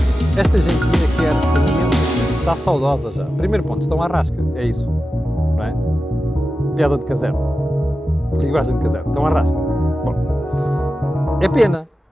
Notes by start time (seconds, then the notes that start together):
Already playing: D#4 E4 G#4 A#4 D#6
0.08 closed hi-hat
0.20 D#2 C#5 F#5, open hi-hat, high conga, shaker
0.33 A#1, closed hi-hat, shaker
0.45 C#4 D#4 F#4 A#4, kick, closed hi-hat
0.57 closed hi-hat, high conga, low conga
0.69 A#1, snare, open hi-hat, shaker
0.81 A#1, closed hi-hat, high woodblock, shaker
0.94 C#4 D#4 F#4 A#4, kick, snare, closed hi-hat
1.06 open hi-hat, high conga
1.18 A#1 C#4 D#4 F#4 C#5, open hi-hat, low conga, high woodblock, shaker
1.31 A#1 C#4 D#4 F#4 A#4, closed hi-hat, shaker
1.43 D#2 C#4 D#4 F#4 C#5, closed hi-hat, high conga, shaker
1.56 closed hi-hat, high woodblock
1.67 A#1 C#4 D#4 F#4 A#4, open hi-hat, low conga, shaker
1.80 A#1, closed hi-hat, high conga, shaker
1.92 D#2, snare, closed hi-hat
2.05 closed hi-hat
2.16 A#1, open hi-hat, high conga, shaker
2.29 A#1, closed hi-hat, shaker
2.41 C#2 D#4 E4 G#4 A#4 D#6, crash
2.54 F#3 F#4
2.66 C#3
2.79 C#3
2.91 C#2 D#4 E4 G#4 A#4
3.15 C#3 D#4 E4 G#4 C#5
3.28 C#3 D#4 E4 G#4 A#4
3.40 C#2 D#4 E4 G#4 C#5
3.64 C#3 A#3 D#4 E4 G#4 A#4
3.77 C#3
3.89 C#2
4.14 D#2 C#5 F#5
4.26 A#1
4.38 D#2 C#4 D#4 F#4 A#4
4.63 A#1
4.76 A#1
4.87 D#2 C#4 D#4 F#4 A#4
5.12 A#1 C#4 D#4 F#4 C#5
5.25 A#1 C#4 D#4 F#4 A#4
5.36 D#2 C#4 D#4 F#4 C#5
5.61 A#1 C#4 D#4 F#4 A#4
5.74 A#1
5.86 D#2
6.11 A#1
6.23 A#1
6.35 C#2 D#4 E4 G#4 A#4
6.48 F#3 F#4
6.59 C#3
6.72 C#3
6.84 C#2 D#4 E4 G#4 A#4
7.09 C#3 D#4 E4 G#4 C#5
7.21 C#3 D#4 E4 G#4 A#4
7.33 C#2 D#4 E4 G#4 C#5
7.58 C#3 D#4 E4 G#4 A#4
7.70 C#3
7.82 C#2
8.07 D#2 C#5 F#5
8.20 A#1
8.32 D#2 C#4 D#4 F#4 A#4
8.57 A#1
8.69 A#1 F#3 F#4
8.81 D#2 F#3 C#4 D#4 F#4 A#4
9.06 A#1 C#4 D#4 F#4 C#5
9.18 A#1 C#4 D#4 F#4 A#4
9.30 D#2 C#4 D#4 F#4 C#5
9.54 A#1 C#4 D#4 F#4 A#4
9.67 A#1 D#3 D#4
9.79 D#2
10.04 A#1
10.16 A#1
10.28 C#2 D#4 E4 G#4 A#4
10.41 F#3 F#4
10.53 C#3
10.65 C#3
10.77 C#2 D#4 E4 G#4 A#4
11.02 C#3 D#4 E4 G#4 C#5
11.14 C#3 D#4 E4 G#4 A#4
11.26 C#2 D#4 E4 G#4 C#5
11.51 C#3 A#3 D#4 E4 G#4 A#4
11.63 C#3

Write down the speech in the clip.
Esta gentinha quer a união da esquerda. Está saudosa já. Primeiro ponto, estão à rasca. É isso. Não é? Piada de caserno. Linguagem de caserno. Estão à rasca. Bom. É pena.